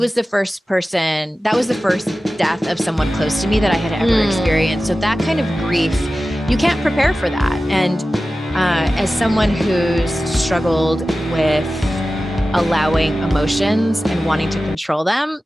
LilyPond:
<<
  \new Staff \with { instrumentName = "Overdriven electric guitar" } { \time 4/4 \key a \mixolydian \tempo 4 = 81 r1 | <a, e a cis' e'>4 <e a cis' e'>8 <a cis' e'>4. <e a cis' e'>8 <a cis' e'>8 | <d a d' fis'>4 <d a d' fis'>8 <a d' fis'>4. <d a d' fis'>8 <a d' fis'>8 | <e b e' g'>4 <e b e' g'>8 <b e' g'>4. <e b e' g'>8 <b e' g'>8 |
<g a d' g'>4 <g a d' g'>8 <a d' g'>4. <g a d' g'>8 <a d' g'>8 | }
  \new Staff \with { instrumentName = "Fretless electric bass" } { \clef bass \time 4/4 \key a \mixolydian r1 | a,,8 a,,8 a,,8 a,,8 a,,8 g,,8 e,8 a,,8 | d,8 d,8 d,8 d,8 d,8 d8 a,8 d,8 | e,,8 e,,8 e,,8 e,,8 e,,8 d,8 b,,8 e,,8 |
g,,8 g,,8 g,,8 g,,8 g,,8 g,8 d,8 g,,8 | }
  \new DrumStaff \with { instrumentName = "Drums" } \drummode { \time 4/4 r4 r4 sn16 sn16 sn16 sn16 sn16 sn16 sn16 sn16 | <hho bd>8. bd16 <hho sn>8 bd8 <hho bd>4 <hho sn>8. sn16 | <hho bd>8. bd16 <hho sn>8 bd8 <hho bd>4 <hho sn>4 | <hho bd>8. <bd sn>16 <hho sn>8 bd8 <hho bd>4 <hho sn>4 |
<hho bd>8. bd16 <hho sn>8 bd8 <hho bd>4 <hho sn>4 | }
>>